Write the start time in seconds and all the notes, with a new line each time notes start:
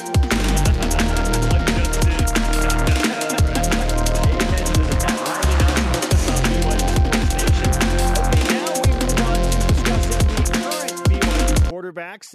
Already playing: F4 A#4 G5
0.06 cabasa
0.14 kick, closed hi-hat
0.23 snare
0.31 G1, snare, closed hi-hat, cabasa
0.36 snare, closed hi-hat
0.40 snare, closed hi-hat
0.44 snare, closed hi-hat
0.48 snare, closed hi-hat, cabasa
0.57 snare, cabasa
0.65 D#1 D#4 A#4 F5, kick, closed hi-hat, cabasa
0.74 closed hi-hat
0.83 snare, closed hi-hat
0.91 cabasa
1.00 D#1, snare, closed hi-hat, cabasa
1.08 cabasa
1.17 closed hi-hat
1.25 cabasa
1.34 closed hi-hat, cabasa
1.42 snare, cabasa
1.51 D#1, kick, closed hi-hat
1.59 snare
1.68 snare, closed hi-hat, cabasa
1.76 kick, snare
1.85 closed hi-hat, cabasa
1.93 snare, cabasa
2.02 kick, closed hi-hat, cabasa
2.10 snare
2.19 kick, snare, closed hi-hat
2.27 cabasa
2.36 D#1, snare, closed hi-hat, cabasa
2.44 snare, cabasa
2.53 open hi-hat
2.62 cabasa
2.70 closed hi-hat, cabasa
2.79 cabasa
2.87 kick, snare, closed hi-hat
2.91 snare, closed hi-hat
2.96 snare, closed hi-hat
3.00 snare, closed hi-hat
3.04 snare, closed hi-hat, cabasa
3.13 snare
3.21 snare, closed hi-hat, cabasa
3.30 snare, cabasa
3.38 D#1 C5, kick, closed hi-hat, cabasa
3.47 closed hi-hat
3.55 snare, closed hi-hat
3.64 cabasa
3.72 D#1, snare, closed hi-hat, cabasa
3.81 cabasa
3.89 closed hi-hat
3.98 cabasa
4.06 closed hi-hat, cabasa
4.15 snare, cabasa
4.23 D#1, kick, closed hi-hat
4.32 snare
4.41 snare, closed hi-hat, cabasa
4.49 kick, snare
4.58 closed hi-hat, cabasa
4.66 snare, cabasa
4.75 kick, closed hi-hat, noise sweep, cabasa
4.83 snare
4.92 kick, snare, closed hi-hat
5.00 cabasa
5.09 snare, closed hi-hat, cabasa
5.17 snare, cabasa
5.26 open hi-hat
5.34 cabasa
5.43 C#2, closed hi-hat, cabasa
5.51 cabasa
5.60 kick, snare, closed hi-hat
5.68 snare, closed hi-hat
5.77 snare, closed hi-hat, cabasa
5.94 snare, closed hi-hat, cabasa
6.02 snare, closed hi-hat, cabasa
6.11 F1 F4 C5 G5, kick, closed hi-hat, crash, cabasa
6.20 closed hi-hat
6.28 snare, closed hi-hat
6.37 cabasa
6.45 F1, snare, closed hi-hat, cabasa
6.54 cabasa
6.62 closed hi-hat
6.71 cabasa
6.79 closed hi-hat, cabasa
6.88 snare, cabasa
6.96 F1, kick, closed hi-hat
7.05 snare
7.13 snare, closed hi-hat, cabasa
7.22 kick, snare
7.30 closed hi-hat, cabasa
7.39 snare, cabasa
7.47 kick, closed hi-hat, cabasa
7.56 snare
7.64 kick, snare, closed hi-hat
7.73 cabasa
7.81 F1, snare, closed hi-hat, cabasa
7.90 snare, cabasa
7.99 open hi-hat
8.07 cabasa
8.16 closed hi-hat, cabasa
8.24 cabasa
8.33 kick, snare, closed hi-hat
8.37 snare, closed hi-hat
8.41 snare, closed hi-hat
8.45 snare, closed hi-hat
8.50 snare, closed hi-hat, cabasa
8.58 snare
8.67 snare, closed hi-hat, cabasa
8.75 snare, cabasa
8.84 F1 F5, kick, closed hi-hat, cabasa
8.92 closed hi-hat
9.01 snare, closed hi-hat
9.09 cabasa
9.18 F1, snare, closed hi-hat, cabasa
9.26 cabasa
9.35 closed hi-hat
9.43 cabasa
9.52 closed hi-hat, cabasa
9.61 snare, cabasa
9.69 F1, kick, closed hi-hat
9.78 snare
9.86 snare, closed hi-hat, cabasa
9.95 kick, snare
10.03 closed hi-hat, cabasa
10.12 snare, cabasa
10.20 kick, closed hi-hat, cabasa
10.29 snare
10.37 kick, snare, closed hi-hat
10.46 cabasa
10.54 snare, closed hi-hat, cabasa
10.63 snare, cabasa
10.71 open hi-hat
10.80 cabasa
10.88 closed hi-hat, cabasa
10.97 cabasa
11.05 kick, closed hi-hat
11.14 snare
11.22 G1, snare, closed hi-hat, cabasa
11.27 snare, closed hi-hat
11.31 snare, closed hi-hat
11.35 snare, closed hi-hat
11.39 snare, closed hi-hat, cabasa
11.48 snare, cabasa
11.56 D#1 D#4 A#4, kick, closed hi-hat, cabasa
11.65 closed hi-hat